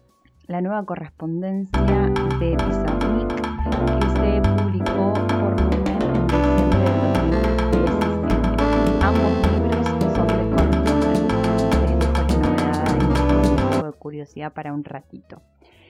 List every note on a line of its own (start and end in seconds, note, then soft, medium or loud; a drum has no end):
1.73 2.13 C2 medium
1.73 1.83 G3 medium
1.73 1.84 B3 medium
1.73 1.84 D4 medium
1.73 1.84 E4 medium
1.73 high timbale medium
1.88 2.28 G3 medium
1.88 2.28 B3 medium
1.88 2.28 D4 medium
1.88 2.28 G4 loud
1.88 high timbale medium
2.16 2.56 C2 medium
2.16 high timbale medium
2.31 high timbale medium
2.52 2.62 G3 medium
2.52 2.62 B3 medium
2.52 2.62 D4 medium
2.52 2.62 E4 medium
2.59 3.25 G1 medium
2.59 high timbale medium
2.66 2.81 G3 medium
2.66 2.81 B3 medium
2.66 2.81 D4 medium
2.66 2.81 E4 medium
2.87 2.97 A3 medium
2.87 2.98 B3 medium
2.87 2.98 D4 medium
2.87 2.98 F4 medium
2.87 high timbale medium
3.01 3.42 A3 medium
3.01 3.42 B3 medium
3.01 3.42 D4 medium
3.01 3.42 F4 loud
3.01 high timbale medium
3.30 3.57 D2 medium
3.30 high timbale medium
3.44 high timbale medium
3.58 3.72 D2 medium
3.58 3.72 A5 medium
3.65 3.76 A3 medium
3.65 3.76 B3 medium
3.65 3.76 D4 medium
3.65 3.76 F4 medium
3.72 4.39 C2 medium
3.72 3.86 G5 medium
3.72 high timbale medium
3.72 low timbale medium
3.80 3.95 A3 medium
3.80 3.95 B3 medium
3.80 3.95 D4 medium
3.80 3.95 F4 medium
3.87 4.00 E5 medium
3.87 high timbale medium
4.00 4.11 G3 medium
4.00 4.11 B3 medium
4.00 4.11 D4 medium
4.00 4.11 E4 medium
4.00 high timbale medium
4.15 4.55 G3 medium
4.15 4.56 B3 medium
4.15 4.55 D4 medium
4.15 4.56 E4 medium
4.15 high timbale medium
4.44 4.84 G2 medium
4.44 high timbale medium
4.58 high timbale medium
4.80 4.90 G3 medium
4.80 4.90 B3 medium
4.80 4.90 D4 medium
4.80 4.90 E4 medium
4.86 5.53 G2 medium
4.86 high timbale medium
4.86 low timbale medium
4.94 5.09 G3 medium
4.94 5.09 B3 medium
4.94 5.10 D4 medium
4.94 5.10 E4 loud
5.15 5.26 A3 medium
5.15 5.26 B3 medium
5.15 5.26 D4 medium
5.15 5.26 F4 medium
5.15 high timbale medium
5.29 5.70 A3 medium
5.29 5.70 B3 medium
5.29 5.70 D4 medium
5.29 5.70 F4 medium
5.29 high timbale medium
5.58 5.85 D2 medium
5.58 high timbale medium
5.72 high timbale medium
5.86 6.01 D2 medium
5.86 high timbale medium
5.94 6.04 A3 medium
5.94 6.04 B3 medium
5.94 6.04 D4 medium
5.94 6.04 F4 medium
6.01 6.68 C2 medium
6.01 low timbale medium
6.08 6.23 A3 medium
6.08 6.24 B3 medium
6.08 6.24 D4 medium
6.08 6.24 F4 medium
6.15 low timbale medium
6.29 6.76 B3 medium
6.29 6.77 D4 loud
6.29 high bongo medium
6.29 high conga soft
6.29 high timbale medium
6.44 6.59 G3 medium
6.44 6.59 B3 medium
6.44 6.59 D4 medium
6.44 6.60 E4 medium
6.44 high conga soft
6.44 high timbale medium
6.58 high bongo medium
6.58 high conga medium
6.65 6.80 G3 medium
6.65 6.81 B3 medium
6.65 6.81 D4 medium
6.65 6.81 E4 medium
6.72 7.13 G2 medium
6.72 7.31 G3 medium
6.72 7.31 C4 loud
6.72 high conga soft
6.72 high timbale medium
6.86 6.97 G3 medium
6.86 6.97 B3 medium
6.86 6.97 D4 medium
6.86 6.97 E4 medium
6.86 high bongo medium
6.86 high conga soft
6.86 high timbale medium
7.01 7.17 G3 medium
7.01 7.17 B3 medium
7.01 7.17 D4 medium
7.01 7.17 E4 medium
7.01 high conga soft
7.15 7.82 B1 medium
7.15 high bongo medium
7.15 low bongo medium
7.15 high conga medium
7.15 high timbale medium
7.23 7.44 G3 medium
7.23 7.44 B3 medium
7.23 7.44 D4 medium
7.23 7.45 E4 medium
7.30 7.84 F3 medium
7.30 7.85 A3 medium
7.30 high conga soft
7.44 high bongo medium
7.44 high conga soft
7.44 high timbale medium
7.58 high bongo soft
7.58 high conga soft
7.58 high timbale medium
7.72 7.83 A3 medium
7.72 7.83 B3 medium
7.72 7.83 D4 medium
7.72 7.83 F4 loud
7.72 high bongo medium
7.72 high conga medium
7.86 8.27 E2 medium
7.86 8.41 E3 medium
7.86 8.41 G#3 medium
7.86 8.01 A3 medium
7.86 8.01 B3 medium
7.86 8.01 D4 medium
7.86 8.02 F4 medium
7.86 high bongo soft
7.86 high conga soft
7.86 high timbale medium
8.01 high bongo medium
8.01 high conga soft
8.01 high timbale medium
8.16 high conga soft
8.23 8.33 G#3 medium
8.23 8.33 B3 medium
8.23 8.33 D4 medium
8.23 8.33 E4 medium
8.30 8.96 A1 medium
8.30 high bongo medium
8.30 low bongo medium
8.30 high conga medium
8.30 high timbale medium
8.37 8.59 G#3 medium
8.37 8.59 B3 medium
8.37 8.59 D4 medium
8.37 8.59 E4 medium
8.44 high bongo soft
8.44 high conga medium
8.44 high timbale medium
8.58 8.99 A3 medium
8.58 8.99 D4 loud
8.58 high bongo medium
8.58 high conga soft
8.58 high timbale medium
8.72 8.88 G3 medium
8.72 8.88 B3 medium
8.72 8.88 C4 medium
8.72 8.88 E4 medium
8.72 high conga soft
8.72 high timbale medium
8.87 high bongo medium
8.87 high conga medium
8.95 9.09 G3 medium
8.95 9.09 B3 medium
8.95 9.09 C4 medium
8.95 9.10 E4 medium
9.01 9.41 E2 medium
9.01 9.60 A3 medium
9.01 9.60 C4 medium
9.01 high conga soft
9.01 high timbale medium
9.15 9.26 G3 medium
9.15 9.26 B3 medium
9.15 9.26 C4 medium
9.15 9.26 E4 loud
9.15 high bongo medium
9.15 high conga soft
9.15 high timbale medium
9.30 9.45 G3 medium
9.30 9.46 B3 medium
9.30 9.46 C4 medium
9.30 9.46 E4 medium
9.30 high conga soft
9.43 10.10 E2 medium
9.43 high bongo medium
9.43 low bongo medium
9.43 high conga medium
9.43 high timbale medium
9.43 low timbale medium
9.52 9.73 G3 medium
9.52 9.73 B3 medium
9.52 9.73 C4 medium
9.52 9.73 E4 medium
9.58 10.16 E3 medium
9.58 10.18 A#3 medium
9.58 high conga soft
9.72 high bongo medium
9.72 high conga soft
9.72 high timbale medium
9.86 high bongo soft
9.86 high conga soft
9.86 high timbale medium
10.01 10.11 G3 medium
10.01 10.11 A#3 medium
10.01 10.12 D4 medium
10.01 10.12 E4 medium
10.01 high bongo medium
10.01 high conga medium
10.15 10.55 A1 medium
10.15 10.73 E3 medium
10.15 10.30 G3 medium
10.15 10.73 A3 medium
10.15 10.30 A#3 medium
10.15 10.30 D4 medium
10.15 10.30 E4 medium
10.15 high bongo soft
10.15 high conga soft
10.15 high timbale medium
10.29 high bongo medium
10.29 high conga soft
10.29 high timbale medium
10.44 high conga soft
10.51 10.61 G3 medium
10.51 10.61 B3 medium
10.51 10.61 C#4 medium
10.51 10.61 E4 medium
10.58 11.24 D2 medium
10.58 high bongo medium
10.58 low bongo medium
10.58 high conga medium
10.58 high timbale medium
10.58 low timbale medium
10.65 10.87 G3 medium
10.65 10.87 B3 medium
10.65 10.87 C#4 medium
10.65 10.87 E4 medium
10.72 high bongo soft
10.72 high conga medium
10.72 high timbale medium
10.85 11.30 A3 medium
10.85 11.32 D4 loud
10.85 high bongo medium
10.85 high conga soft
10.85 high timbale medium
10.85 maracas medium
11.01 11.16 F3 medium
11.01 11.16 A3 medium
11.01 11.16 C4 medium
11.01 11.16 E4 medium
11.01 high conga soft
11.01 high timbale medium
11.01 maracas medium
11.15 high bongo medium
11.15 high conga medium
11.15 maracas medium
11.22 11.37 F3 medium
11.22 11.37 A3 medium
11.22 11.37 C4 medium
11.22 11.38 E4 medium
11.29 11.70 A1 medium
11.29 11.86 A3 medium
11.29 11.87 C4 medium
11.29 high conga soft
11.29 high timbale medium
11.29 maracas soft
11.43 11.54 F3 medium
11.43 11.54 A3 medium
11.43 11.54 C4 medium
11.43 11.54 E4 medium
11.43 high bongo medium
11.43 high conga soft
11.43 high timbale medium
11.43 maracas medium
11.58 11.73 F3 medium
11.58 11.73 A3 medium
11.58 11.73 C4 medium
11.58 11.73 E4 medium
11.58 high conga soft
11.58 maracas medium
11.72 12.39 C#2 medium
11.72 high bongo medium
11.72 low bongo medium
11.72 high conga medium
11.72 high timbale medium
11.72 low timbale medium
11.72 maracas medium
11.79 12.01 F3 medium
11.79 12.01 A3 medium
11.79 12.01 C4 medium
11.79 12.01 E4 medium
11.86 12.40 F3 medium
11.86 12.40 A#3 medium
11.86 high conga soft
11.86 maracas soft
12.01 high bongo medium
12.01 high conga soft
12.01 high timbale medium
12.01 maracas medium
12.15 high bongo soft
12.15 high conga soft
12.15 high timbale medium
12.15 maracas medium
12.29 12.39 F3 medium
12.29 12.40 A#3 medium
12.29 12.40 B3 medium
12.29 12.40 D#4 medium
12.29 high bongo medium
12.29 high conga medium
12.29 maracas medium
12.43 12.84 F2 medium
12.43 12.69 F3 medium
12.43 12.69 A#3 medium
12.43 12.69 B3 medium
12.43 12.69 D#4 loud
12.43 high bongo soft
12.43 high conga soft
12.43 high timbale medium
12.43 maracas soft
12.58 high bongo medium
12.58 high conga soft
12.58 high timbale medium
12.58 maracas medium
12.72 high conga soft
12.72 maracas medium
12.79 12.89 F3 medium
12.79 12.90 A#3 medium
12.79 12.90 B3 medium
12.79 12.90 D#4 medium
12.86 13.53 C2 medium
12.86 high bongo medium
12.86 low bongo medium
12.86 high conga medium
12.86 high timbale medium
12.86 maracas medium
12.93 13.15 F3 medium
12.93 13.15 A#3 medium
12.93 13.15 B3 medium
12.93 13.15 D#4 medium
13.00 high bongo soft
13.00 high conga medium
13.00 high timbale medium
13.00 maracas soft
13.08 13.17 A#3 medium
13.08 13.16 C#4 medium
13.14 13.58 B3 loud
13.14 13.60 D4 loud
13.14 high bongo medium
13.14 high conga soft
13.14 high timbale medium
13.14 maracas medium
13.29 13.44 E3 medium
13.29 13.45 G3 medium
13.29 13.45 B3 medium
13.29 13.45 D4 medium
13.29 high conga soft
13.29 high timbale medium
13.44 high bongo medium
13.44 high conga medium
13.44 maracas medium
13.51 13.66 E3 medium
13.51 13.66 G3 medium
13.51 13.66 B3 medium
13.51 13.66 D4 medium
13.57 13.82 G2 medium
13.57 13.82 G3 medium
13.57 13.82 C4 loud
13.57 high conga soft
13.57 high timbale medium
13.57 maracas soft
13.72 13.82 E3 medium
13.72 13.82 G3 medium
13.72 13.82 B3 medium
13.72 13.82 D4 medium
13.72 high bongo medium
13.72 high conga soft
13.72 high timbale medium
13.72 maracas medium